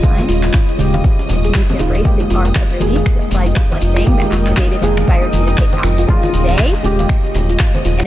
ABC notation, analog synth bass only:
X:1
M:4/4
L:1/8
Q:"Swing 16ths" 1/4=119
K:Fm
V:1 name="Analog synth bass" clef=bass
z E,,, z E,,, z E,,, z E,,, | z F,,, z F,,, z F,,, z F,,, | z F,,, z F,,, z F,,, z F,,, | z E,,, z E,,, z E,,, z E,,, |]